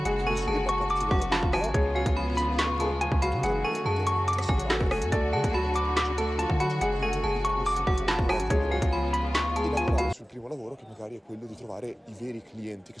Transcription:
Already playing: string section F#4
0.05 808-style bass F#1, string section C#3, grand piano G#3 G#4, clean electric guitar F#5, closed hi-hat
0.26 grand piano A3 A4, clean electric guitar G#5, synth bell C#6
0.37 closed hi-hat
0.47 808-style bass F#1, grand piano G#3 G#4, synth bell A5
0.69 clean electric guitar C#6, closed hi-hat
0.90 clean electric guitar D6, closed hi-hat
1.00 closed hi-hat
1.11 808-style bass F#1, grand piano F#3 F#4, synth bell F#5, kick
1.22 closed hi-hat
1.32 grand piano F3 F4, clean electric guitar A5, synth bell B5, snare, clap
1.43 808-style bass F#1, kick
1.53 grand piano F#3 F#4, clean electric guitar G#5, synth bell A5, cross-stick, open hi-hat
1.64 808-style bass A1, closed hi-hat
1.74 808-style bass C#2, grand piano G#3 G#4, string section B3 F4, clean electric guitar C#5, kick, closed hi-hat
1.95 grand piano F#3 F#4, clean electric guitar F5, synth bell G#5
2.06 808-style bass C#2, kick, closed hi-hat
2.17 grand piano F3 F4, synth bell B5
2.37 clean electric guitar B5, closed hi-hat
2.59 808-style bass D2, clean electric guitar C#6, snare, clap, closed hi-hat
2.80 grand piano G#3 G#4, synth bell A5, closed hi-hat
3.01 grand piano F3 F4, clean electric guitar G#5, closed hi-hat
3.12 808-style bass C#2, kick
3.22 grand piano F#3 F#4, clean electric guitar F5, synth bell B5, closed hi-hat
3.33 808-style bass C#3
3.43 808-style bass F#1, string section F#3 F#4, grand piano G#3 G#4, clean electric guitar F#5, closed hi-hat
3.64 grand piano A3 A4, clean electric guitar G#5, synth bell C#6
3.75 closed hi-hat
3.85 808-style bass F#2, grand piano G#3 G#4, synth bell A5
4.07 clean electric guitar C#6, closed hi-hat
4.28 clean electric guitar D6, closed hi-hat
4.33 closed hi-hat
4.38 cross-stick, closed hi-hat
4.44 closed hi-hat
4.49 808-style bass A1, synth bell G#5, kick
4.60 closed hi-hat
4.70 grand piano F#3 F#4, clean electric guitar A4, snare, clap
4.81 808-style bass F#1, kick
4.91 grand piano A3 A4, clean electric guitar G#5, cross-stick, open hi-hat
5.02 808-style bass F#2, closed hi-hat
5.12 808-style bass D2, string section D3 F#3, grand piano A3 A4, clean electric guitar D5, kick, closed hi-hat
5.33 808-style bass D3, grand piano G#3 G#4, clean electric guitar F#5, synth bell A5
5.44 808-style bass D2, kick, closed hi-hat
5.54 grand piano F#3 F#4, clean electric guitar A5, synth bell B5
5.75 clean electric guitar D6, closed hi-hat
5.97 clean electric guitar D6, snare, clap, closed hi-hat
6.18 grand piano A3 A4, synth bell A5, closed hi-hat
6.39 grand piano F3 F4, clean electric guitar A5, closed hi-hat
6.50 808-style bass D3, kick
6.60 grand piano F#3 F#4, clean electric guitar F#5, synth bell B5, closed hi-hat
6.81 808-style bass F#1, string section C#3, grand piano G#3 G#4, clean electric guitar F#5, closed hi-hat
7.03 grand piano A3 A4, clean electric guitar G#5, synth bell C#6
7.13 closed hi-hat
7.23 808-style bass F#1, grand piano G#3 G#4, synth bell A5
7.45 clean electric guitar C#6, closed hi-hat
7.66 clean electric guitar D6, closed hi-hat
7.76 closed hi-hat
7.87 808-style bass F#1, grand piano F#3 F#4, synth bell F#5, kick
7.98 closed hi-hat
8.08 grand piano F3 F4, clean electric guitar A5, synth bell B5, snare, clap
8.19 808-style bass F#1, kick
8.29 grand piano F#3 F#4, clean electric guitar G#5, synth bell A5, cross-stick, open hi-hat
8.40 808-style bass A1, closed hi-hat
8.50 808-style bass C#2, grand piano G#3 G#4, string section B3 F4, clean electric guitar C#5, kick, closed hi-hat
8.71 grand piano F#3 F#4, clean electric guitar F5, synth bell G#5
8.82 808-style bass C#2, kick, closed hi-hat
8.93 grand piano F3 F4, synth bell B5
9.13 clean electric guitar B5, closed hi-hat
9.35 808-style bass D2, clean electric guitar C#6, snare, clap, closed hi-hat
9.56 grand piano G#3 G#4, synth bell A5, closed hi-hat
9.77 grand piano F3 F4, clean electric guitar G#5, closed hi-hat
9.88 808-style bass C#2, kick
9.98 grand piano F#3 F#4, clean electric guitar F5, synth bell B5, closed hi-hat
10.09 808-style bass C#3

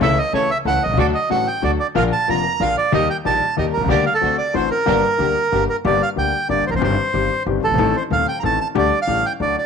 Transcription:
0.01 upright bass C#2, grand piano C#2 C#3 E3 A3 C#4 A4, string section C#4 E4 A4, bandoneon E5
0.18 bandoneon D#5
0.33 grand piano C#2 C#3 E3 A3 C#4 A4, upright bass C#2, string section C#4 E4 A4, bandoneon C#5
0.51 bandoneon E5
0.65 upright bass C#2, grand piano C#2 C#3 E3 A3 C#4 A4, string section C#4 E4 A4, bandoneon F#5
0.83 upright bass B1, grand piano B1, bandoneon D#5
0.90 upright bass C2, grand piano C2 C#2
0.94 upright bass C#2 D2, grand piano D2 D3
0.98 grand piano F#3 A3 F#4, string section D4 F#4 A4, bandoneon D5
1.14 bandoneon D#5
1.30 grand piano A1 A2 D3 F#3 A3 F#4, upright bass A1, string section D4 F#4 A4, bandoneon F#5
1.47 bandoneon G5
1.62 grand piano D2 D3 F#3 A3 F#4, upright bass D2, string section D4 F#4 A4, bandoneon D5
1.80 bandoneon D5
1.95 grand piano A#1 A#2 D3 F3 A#3 F4, upright bass A#1, string section D4 F4 A#4, bandoneon F5
2.13 bandoneon A5
2.28 upright bass F1, grand piano F1 F2 D3 F3 A#3 F4, string section D4 F4 A#4, bandoneon A#5
2.60 upright bass A#1, grand piano A#1 A#2 D3 F3 A#3 F4, string section D4 F4 A#4, bandoneon F5
2.78 bandoneon D5
2.92 grand piano D#2 D#3 G3 A#3 G4, upright bass D#2, string section D#4 G4 A#4, bandoneon D#5
3.10 bandoneon G5
3.25 grand piano A#1 A#2 D#3 G3 A#3 G4, upright bass A#1, string section D#4 G4 A#4, bandoneon A5
3.57 grand piano D#2 D#3 G3 A#3 G4, upright bass D#2, string section D#4 G4 A#4, bandoneon D#5
3.73 grand piano B1, upright bass B1, bandoneon A#4
3.81 grand piano C2 C#2, upright bass C2
3.86 upright bass C#2, grand piano D2 D3 G3 A#3 G4
3.90 upright bass D2, string section D4 G4 A#4, bandoneon D5
4.06 bandoneon F5
4.14 bandoneon A4
4.21 grand piano D2 D3 A3 C4 F#4, upright bass D2, string section D4 F#4 C5
4.38 bandoneon D5
4.53 grand piano A1 A2 D3 A3 C4 F#4, upright bass A1, string section D4 F#4 C5, bandoneon C5
4.71 bandoneon A#4
4.86 grand piano G1 G2 D3 G3 A#3 G4, upright bass G1, string section D4 G4 A#4
5.18 grand piano D2 D3 G3 A#3 G4, upright bass D2, string section D4 G4 A#4
5.52 grand piano G1 G2 D3 G3 A#3 G4, upright bass G1, string section D4 G4 A#4
5.69 bandoneon A#4
5.85 upright bass G1, grand piano G1 G2 D3 G3 A#3 G4, bandoneon D5
6.02 bandoneon F5
6.16 grand piano D2 D3 G3 A#3 G4, upright bass D2, bandoneon G5
6.49 grand piano G1 G2 D3 G3 A#3 G4, upright bass G1, bandoneon D5
6.67 upright bass E1, grand piano E2, bandoneon A#4 C5
6.73 upright bass F1 F#1, grand piano F2, bandoneon C5
6.79 grand piano G1 F#2 G2 D#3 G3 C4 G4, upright bass G1
6.84 bandoneon C5
7.14 upright bass G1, grand piano G1 G2 D#3 G3 C4 G4
7.46 upright bass G1, grand piano G1 G2 D#3 G3 C4 G4
7.64 upright bass F#1, grand piano F#1, bandoneon A4
7.70 upright bass G1 G#1, grand piano G1
7.75 grand piano G#1, upright bass A1
7.79 grand piano A1 A2 D#3 A3 C4 A4
7.97 bandoneon C5
8.11 grand piano D#1 D#2 D#3 A3 C4 A4, upright bass D#2, bandoneon F5
8.28 bandoneon G5
8.40 upright bass A1, grand piano A1 A2 D#3 A3 C4, bandoneon A#5
8.44 grand piano A4, bandoneon A5
8.61 bandoneon A5
8.75 upright bass D2, grand piano D2 D3 G3 A3 G4, bandoneon D5
9.02 bandoneon F5
9.07 upright bass A1, grand piano A1 A2 D3 G3 A3 G4
9.26 bandoneon G5
9.40 grand piano D2 D3 F#3 A3 F#4, upright bass D2, bandoneon D5
9.58 bandoneon D5

